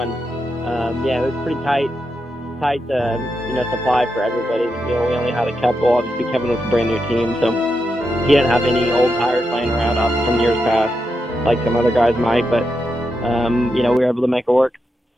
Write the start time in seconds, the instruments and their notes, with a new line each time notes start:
Already playing: double bass section E1, cello section E2, harp E3 B3 E4 B4 B5, bassoon G#3, viola section B3 G#4, french horn section F#4, oboe B4, clarinet B4, violin section F#5 F#6, flute F#5
0.04 harp G#4
0.25 bassoon G#3, viola section B3 G#4, french horn section E4, oboe B4, harp B4, flute E5, violin section E5 E6
0.50 harp G#4
0.73 harp G#5
0.96 harp B5
1.18 harp G#5
1.40 harp B4
1.64 harp G#4
1.86 harp B3
2.09 harp E4
2.32 harp B3
2.56 harp E4
2.78 harp B3
2.98 double bass section A1, cello section A2, timpani A2, harp A2, viola section C3 A4, bassoon A3, french horn section A4, clarinet C5, oboe C5, violin section A5 A6, flute A5
3.21 viola section E3, harp E3
3.42 viola section A3, harp C4
3.63 viola section C4, harp E4
3.84 viola section A3, harp A4, clarinet D5
4.06 viola section E3, harp C5
4.27 viola section C3, french horn section C4, violin section C5 C6, flute C5, clarinet E5, harp E5
4.48 viola section E3, harp A5
4.68 double bass section E1, cello section E2, viola section A3, french horn section D4, violin section D5 D6, harp E5
4.72 flute D5
4.91 viola section C4, harp C5
5.12 viola section A3, harp A4
5.33 viola section E3, harp E4
5.54 viola section C3, bassoon A3, french horn section C4, harp C4, oboe C5, violin section C5 C6, clarinet C5, flute C5
5.76 viola section E3, harp E3
5.97 viola section A3, harp C4
6.18 harp E3, viola section C4
6.36 double bass section G1, cello section G2, harp G2, viola section E3 B4, bassoon B3, french horn section D4, oboe B4, clarinet B4, flute D5, violin section D5 D6
6.59 viola section G3, harp G3
6.80 viola section B3, harp B3, clarinet E5
7.00 viola section G3, harp E4
7.20 viola section E3, bassoon B3, french horn section E4, oboe B4, harp B4, clarinet D5, flute E5, violin section E5 E6
7.39 viola section G3, harp E4
7.60 viola section B3, clarinet E5
7.80 viola section G3, harp B5
8.00 double bass section F1, cello section F2, harp F2, viola section C3 A4, bassoon A3, french horn section F4, oboe C5, clarinet D5, violin section F5 F6, flute F5
8.22 harp C3, viola section F3
8.41 viola section A3, harp C4, clarinet C5
8.62 viola section C4, harp F4
8.82 viola section A3, harp A4, clarinet D5
9.03 viola section F3
9.23 viola section C3, clarinet C5, harp F5
9.43 viola section F3, harp A5
9.62 double bass section D2, cello section D2, harp D3, viola section D3, bassoon A3, french horn section F4, oboe B4, violin section F5 F6, clarinet F5, flute F5
9.84 viola section F3, harp A3
10.03 viola section A3, harp B3
10.24 viola section B3, harp F4
10.45 viola section A3, harp A4
10.65 viola section F3
10.85 viola section D3, french horn section A3, flute A4, violin section A4 A5, harp F5
11.07 viola section F3, french horn section C4, flute C5, violin section C5 C6, harp A5
11.26 double bass section D#2, cello section D#2, viola section D#3, harp D#3, bassoon A3, flute B4, violin section B4 B5, oboe B4, clarinet D#5
11.31 french horn section B3
11.50 viola section F#3, harp A3
11.72 viola section A3, harp B3, clarinet F#5
11.94 viola section B3, harp F#4
12.15 double bass section E1, cello section E2, harp E3, viola section E3 G#4, bassoon G#3, french horn section C4, violin section C5 C6, flute C5, oboe D5, clarinet E5
12.39 viola section G#3, harp B3
12.62 viola section B3, french horn section B3, harp D4, flute B4, violin section B4 B5
12.86 viola section D4, harp E4
13.10 double bass section A1, harp A2, cello section A2, timpani A2, viola section C3 E4, bassoon A3, french horn section A3, flute A4, violin section A4 A5, clarinet C5, oboe C5
13.20 timpani A2
13.29 timpani A2
13.35 timpani A2, harp E3, viola section E3
13.47 timpani A2
13.55 timpani A2
13.61 timpani A2, viola section A3, harp C4
13.72 timpani A2
13.82 timpani A2, viola section C4
13.86 timpani A2, harp E4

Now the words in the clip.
And um, yeah, it was pretty tight, tight, uh, you know, supply for everybody. You know, we only had a couple. Obviously, Kevin was a brand new team, so he didn't have any old tires laying around from years past, like some other guys might. But um, you know, we were able to make it work.